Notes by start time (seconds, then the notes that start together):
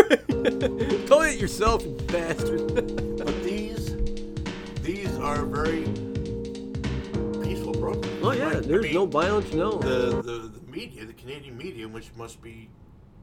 0.30 G#3 C4 G4 A#4, kick, closed hi-hat
0.51 closed hi-hat
0.61 kick, closed hi-hat
0.80 kick, closed hi-hat
0.90 snare, clap, closed hi-hat
1.10 closed hi-hat
1.21 closed hi-hat
1.40 kick, closed hi-hat
1.50 closed hi-hat
1.70 closed hi-hat
1.80 closed hi-hat
1.99 kick, closed hi-hat
2.09 snare, clap, closed hi-hat
2.29 closed hi-hat
2.38 G#3 D#4 F4 A#4, kick, closed hi-hat
2.58 closed hi-hat
2.69 kick, closed hi-hat
2.88 closed hi-hat
2.98 kick, closed hi-hat
3.18 closed hi-hat
3.28 snare, clap, closed hi-hat
3.48 closed hi-hat
3.58 closed hi-hat
3.77 kick, closed hi-hat
3.87 kick, closed hi-hat
4.07 closed hi-hat
4.17 closed hi-hat
4.37 kick, closed hi-hat
4.47 snare, clap, closed hi-hat
4.66 closed hi-hat
4.76 kick, closed hi-hat
4.96 closed hi-hat
5.05 G#1 G#3 B3 G4 A#4, kick, closed hi-hat
5.12 C4
5.26 closed hi-hat
5.36 G#1, kick, closed hi-hat
5.55 kick, closed hi-hat
5.66 G#2, snare, clap, closed hi-hat
5.85 G#2, closed hi-hat
5.96 closed hi-hat
6.15 G#1, kick, closed hi-hat
6.25 A#1, closed hi-hat
6.45 closed hi-hat
6.55 closed hi-hat
6.75 kick, closed hi-hat
6.84 C2, snare, clap, closed hi-hat
7.04 closed hi-hat
7.13 A#1 G#3 D#4 F4 A#4, kick, closed hi-hat
7.34 closed hi-hat
7.44 A#1, kick, closed hi-hat
7.64 closed hi-hat
7.74 A#1, kick, closed hi-hat
7.93 kick, closed hi-hat
8.03 A#2, snare, clap, closed hi-hat
8.23 A#2, closed hi-hat
8.33 snare, closed hi-hat
8.53 A#1, kick, closed hi-hat
8.63 A#1, closed hi-hat
8.82 closed hi-hat
8.93 closed hi-hat
9.12 closed hi-hat
9.22 F1, snare, clap, closed hi-hat
9.42 closed hi-hat
9.52 G#1 G#3 D#4 F4 A#4, closed hi-hat
9.72 closed hi-hat
9.82 G#1 G#3 C4 G4 A#4, kick, closed hi-hat
10.02 closed hi-hat
10.11 G#1 G#3 C4 G4 A#4, kick, closed hi-hat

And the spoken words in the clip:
you! Tow it yourself, you bastard. But these, these are very peaceful protests. oh yeah, Like, I there's mean, no violence. No. The, the the media, the Canadian media, which must be